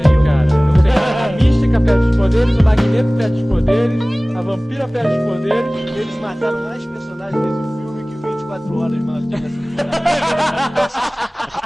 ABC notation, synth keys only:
X:1
M:4/4
L:1/8
Q:"Swing 16ths" 1/4=66
K:Bb
V:1 name="Synth keys"
[D,A,E^Fc]3 [B,,B,_D=DGc]2 z [B,,B,DGc] z | [B,,B,DAc]3 [E,B,FGc]4- [E,B,FGc] | [D,A,E^F_c=c]3 [D,G,B,=FA]4- [D,G,B,FA] |]